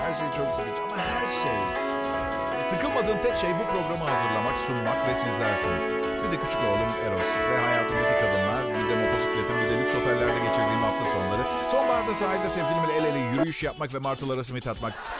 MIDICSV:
0, 0, Header, 1, 6, 480
1, 0, Start_track
1, 0, Tempo, 775194
1, 604, Time_signature, 4, 2, 24, 8
1, 8319, End_track
2, 0, Start_track
2, 0, Title_t, "Steel-string acoustic guitar"
2, 0, Program_c, 0, 25
2, 0, Note_on_c, 0, 52, 64
2, 0, Note_on_c, 0, 59, 62
2, 0, Note_on_c, 0, 64, 51
2, 0, Note_on_c, 0, 68, 61
2, 121, Note_off_c, 0, 64, 0
2, 124, Note_on_c, 0, 64, 57
2, 350, Note_off_c, 0, 68, 0
2, 358, Note_on_c, 0, 68, 60
2, 566, Note_off_c, 0, 59, 0
2, 572, Note_off_c, 0, 68, 0
2, 589, Note_off_c, 0, 52, 0
2, 592, Note_on_c, 0, 52, 67
2, 594, Note_on_c, 0, 71, 63
2, 829, Note_off_c, 0, 64, 0
2, 829, Note_on_c, 0, 64, 58
2, 1083, Note_on_c, 0, 68, 51
2, 1315, Note_off_c, 0, 71, 0
2, 1322, Note_on_c, 0, 71, 58
2, 1563, Note_off_c, 0, 64, 0
2, 1565, Note_on_c, 0, 64, 60
2, 1802, Note_off_c, 0, 68, 0
2, 1809, Note_on_c, 0, 68, 63
2, 2042, Note_off_c, 0, 71, 0
2, 2049, Note_on_c, 0, 71, 69
2, 2287, Note_off_c, 0, 71, 0
2, 2294, Note_on_c, 0, 71, 59
2, 2497, Note_off_c, 0, 64, 0
2, 2498, Note_off_c, 0, 68, 0
2, 2501, Note_off_c, 0, 71, 0
2, 2524, Note_on_c, 0, 42, 75
2, 2530, Note_on_c, 0, 73, 58
2, 2759, Note_off_c, 0, 52, 0
2, 2764, Note_on_c, 0, 57, 52
2, 3013, Note_on_c, 0, 64, 59
2, 3258, Note_on_c, 0, 66, 53
2, 3493, Note_off_c, 0, 57, 0
2, 3495, Note_on_c, 0, 57, 62
2, 3720, Note_off_c, 0, 64, 0
2, 3728, Note_on_c, 0, 64, 54
2, 3963, Note_off_c, 0, 57, 0
2, 3970, Note_on_c, 0, 57, 52
2, 4207, Note_off_c, 0, 57, 0
2, 4214, Note_on_c, 0, 57, 44
2, 4417, Note_off_c, 0, 64, 0
2, 4418, Note_off_c, 0, 73, 0
2, 4420, Note_off_c, 0, 57, 0
2, 4422, Note_off_c, 0, 66, 0
2, 4438, Note_off_c, 0, 42, 0
2, 4444, Note_on_c, 0, 42, 68
2, 4446, Note_on_c, 0, 62, 60
2, 4690, Note_on_c, 0, 57, 56
2, 4924, Note_off_c, 0, 62, 0
2, 4938, Note_on_c, 0, 62, 58
2, 5168, Note_on_c, 0, 66, 64
2, 5401, Note_off_c, 0, 57, 0
2, 5408, Note_on_c, 0, 57, 63
2, 5645, Note_off_c, 0, 62, 0
2, 5653, Note_on_c, 0, 62, 56
2, 5880, Note_off_c, 0, 66, 0
2, 5887, Note_on_c, 0, 66, 66
2, 6114, Note_off_c, 0, 66, 0
2, 6121, Note_on_c, 0, 66, 58
2, 6332, Note_off_c, 0, 66, 0
2, 6336, Note_off_c, 0, 57, 0
2, 6338, Note_off_c, 0, 62, 0
2, 6358, Note_on_c, 0, 52, 67
2, 6361, Note_on_c, 0, 71, 66
2, 6362, Note_off_c, 0, 42, 0
2, 6601, Note_on_c, 0, 64, 66
2, 6838, Note_on_c, 0, 68, 56
2, 7077, Note_off_c, 0, 71, 0
2, 7084, Note_on_c, 0, 71, 59
2, 7313, Note_off_c, 0, 64, 0
2, 7321, Note_on_c, 0, 64, 56
2, 7550, Note_off_c, 0, 68, 0
2, 7557, Note_on_c, 0, 68, 54
2, 7786, Note_off_c, 0, 71, 0
2, 7793, Note_on_c, 0, 71, 61
2, 8027, Note_off_c, 0, 71, 0
2, 8035, Note_on_c, 0, 71, 55
2, 8249, Note_off_c, 0, 71, 0
2, 8250, Note_off_c, 0, 68, 0
2, 8252, Note_off_c, 0, 64, 0
2, 8269, Note_off_c, 0, 52, 0
2, 8273, Note_on_c, 0, 45, 57
2, 8277, Note_on_c, 0, 52, 48
2, 8281, Note_on_c, 0, 61, 52
2, 8319, Note_off_c, 0, 45, 0
2, 8319, Note_off_c, 0, 52, 0
2, 8319, Note_off_c, 0, 61, 0
2, 8319, End_track
3, 0, Start_track
3, 0, Title_t, "Twelve-string acoustic guitar"
3, 0, Program_c, 1, 25
3, 0, Note_on_c, 1, 59, 74
3, 0, Note_on_c, 1, 64, 56
3, 0, Note_on_c, 1, 68, 64
3, 117, Note_off_c, 1, 64, 0
3, 120, Note_on_c, 1, 64, 52
3, 353, Note_off_c, 1, 59, 0
3, 361, Note_on_c, 1, 59, 58
3, 603, Note_off_c, 1, 68, 0
3, 607, Note_on_c, 1, 54, 75
3, 610, Note_on_c, 1, 68, 61
3, 651, Note_off_c, 1, 59, 0
3, 843, Note_off_c, 1, 64, 0
3, 845, Note_on_c, 1, 64, 49
3, 1075, Note_off_c, 1, 68, 0
3, 1083, Note_on_c, 1, 68, 53
3, 1318, Note_off_c, 1, 64, 0
3, 1321, Note_on_c, 1, 64, 53
3, 1558, Note_on_c, 1, 59, 57
3, 1790, Note_off_c, 1, 68, 0
3, 1797, Note_on_c, 1, 68, 55
3, 2031, Note_off_c, 1, 64, 0
3, 2039, Note_on_c, 1, 64, 53
3, 2274, Note_off_c, 1, 59, 0
3, 2282, Note_on_c, 1, 59, 54
3, 2515, Note_off_c, 1, 54, 0
3, 2518, Note_on_c, 1, 52, 82
3, 2520, Note_off_c, 1, 68, 0
3, 2522, Note_on_c, 1, 66, 67
3, 2570, Note_off_c, 1, 64, 0
3, 2571, Note_off_c, 1, 59, 0
3, 2765, Note_on_c, 1, 61, 53
3, 3010, Note_off_c, 1, 66, 0
3, 3013, Note_on_c, 1, 64, 63
3, 3132, Note_off_c, 1, 64, 0
3, 3132, Note_on_c, 1, 66, 47
3, 3245, Note_off_c, 1, 61, 0
3, 3254, Note_on_c, 1, 59, 48
3, 3370, Note_off_c, 1, 59, 0
3, 3370, Note_on_c, 1, 61, 43
3, 3489, Note_on_c, 1, 57, 61
3, 3724, Note_off_c, 1, 66, 0
3, 3731, Note_on_c, 1, 66, 61
3, 3961, Note_off_c, 1, 61, 0
3, 3969, Note_on_c, 1, 61, 51
3, 4204, Note_off_c, 1, 57, 0
3, 4211, Note_on_c, 1, 57, 54
3, 4441, Note_off_c, 1, 52, 0
3, 4447, Note_off_c, 1, 66, 0
3, 4448, Note_off_c, 1, 57, 0
3, 4455, Note_on_c, 1, 57, 84
3, 4460, Note_on_c, 1, 66, 73
3, 4494, Note_off_c, 1, 61, 0
3, 4700, Note_on_c, 1, 62, 56
3, 4931, Note_off_c, 1, 66, 0
3, 4933, Note_on_c, 1, 64, 51
3, 5056, Note_off_c, 1, 64, 0
3, 5056, Note_on_c, 1, 66, 52
3, 5160, Note_off_c, 1, 62, 0
3, 5168, Note_on_c, 1, 62, 55
3, 5405, Note_off_c, 1, 57, 0
3, 5412, Note_on_c, 1, 57, 64
3, 5642, Note_off_c, 1, 66, 0
3, 5650, Note_on_c, 1, 66, 58
3, 5877, Note_off_c, 1, 62, 0
3, 5885, Note_on_c, 1, 62, 57
3, 6115, Note_off_c, 1, 57, 0
3, 6123, Note_on_c, 1, 57, 63
3, 6364, Note_on_c, 1, 52, 82
3, 6365, Note_off_c, 1, 66, 0
3, 6370, Note_on_c, 1, 68, 64
3, 6410, Note_off_c, 1, 57, 0
3, 6411, Note_off_c, 1, 62, 0
3, 6607, Note_on_c, 1, 64, 54
3, 6832, Note_off_c, 1, 68, 0
3, 6840, Note_on_c, 1, 68, 58
3, 7077, Note_off_c, 1, 64, 0
3, 7084, Note_on_c, 1, 64, 53
3, 7315, Note_on_c, 1, 59, 59
3, 7554, Note_off_c, 1, 68, 0
3, 7561, Note_on_c, 1, 68, 62
3, 7793, Note_off_c, 1, 64, 0
3, 7800, Note_on_c, 1, 64, 59
3, 8035, Note_off_c, 1, 59, 0
3, 8043, Note_on_c, 1, 59, 57
3, 8282, Note_off_c, 1, 52, 0
3, 8282, Note_off_c, 1, 59, 0
3, 8284, Note_on_c, 1, 61, 68
3, 8319, Note_off_c, 1, 61, 0
3, 8319, Note_off_c, 1, 64, 0
3, 8319, Note_off_c, 1, 68, 0
3, 8319, End_track
4, 0, Start_track
4, 0, Title_t, "Upright piano"
4, 0, Program_c, 2, 0
4, 8284, Note_on_c, 2, 64, 64
4, 8319, Note_off_c, 2, 64, 0
4, 8319, End_track
5, 0, Start_track
5, 0, Title_t, "Cello"
5, 0, Program_c, 3, 42
5, 0, Note_on_c, 3, 56, 75
5, 129, Note_off_c, 3, 56, 0
5, 619, Note_on_c, 3, 59, 88
5, 1092, Note_on_c, 3, 61, 84
5, 1101, Note_off_c, 3, 59, 0
5, 1567, Note_on_c, 3, 59, 83
5, 1577, Note_off_c, 3, 61, 0
5, 2052, Note_on_c, 3, 54, 91
5, 2061, Note_off_c, 3, 59, 0
5, 2409, Note_off_c, 3, 54, 0
5, 2526, Note_on_c, 3, 59, 103
5, 3004, Note_on_c, 3, 61, 96
5, 3013, Note_off_c, 3, 59, 0
5, 3359, Note_on_c, 3, 62, 84
5, 3368, Note_off_c, 3, 61, 0
5, 3489, Note_on_c, 3, 61, 90
5, 3498, Note_off_c, 3, 62, 0
5, 3967, Note_off_c, 3, 61, 0
5, 3971, Note_on_c, 3, 64, 99
5, 4303, Note_off_c, 3, 64, 0
5, 4440, Note_on_c, 3, 64, 111
5, 4897, Note_off_c, 3, 64, 0
5, 4920, Note_on_c, 3, 62, 100
5, 5376, Note_off_c, 3, 62, 0
5, 5409, Note_on_c, 3, 64, 100
5, 5861, Note_off_c, 3, 64, 0
5, 5893, Note_on_c, 3, 62, 98
5, 6360, Note_on_c, 3, 61, 99
5, 6369, Note_off_c, 3, 62, 0
5, 6848, Note_on_c, 3, 59, 94
5, 6857, Note_off_c, 3, 61, 0
5, 7320, Note_on_c, 3, 56, 78
5, 7330, Note_off_c, 3, 59, 0
5, 7801, Note_off_c, 3, 56, 0
5, 8319, End_track
6, 0, Start_track
6, 0, Title_t, "Upright bass"
6, 0, Program_c, 4, 32
6, 0, Note_on_c, 4, 40, 73
6, 583, Note_off_c, 4, 40, 0
6, 603, Note_on_c, 4, 40, 74
6, 2499, Note_off_c, 4, 40, 0
6, 2523, Note_on_c, 4, 42, 74
6, 4418, Note_off_c, 4, 42, 0
6, 4446, Note_on_c, 4, 42, 81
6, 6338, Note_off_c, 4, 42, 0
6, 6365, Note_on_c, 4, 40, 80
6, 8258, Note_off_c, 4, 40, 0
6, 8276, Note_on_c, 4, 33, 64
6, 8319, Note_off_c, 4, 33, 0
6, 8319, End_track
0, 0, End_of_file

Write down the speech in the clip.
Her şey çok sıkıcı. Ama her şey Sıkılmadığım tek şey bu programı hazırlamak, sunmak ve sizlersiniz. Bir de küçük oğlum Eros ve hayatımdaki kadınlar, bir de motosikletim, bir de lüks otellerde geçirdiğim hafta sonları. Sonbaharda sahilde sevgilimle el ele yürüyüş yapmak ve martılara simit atmak.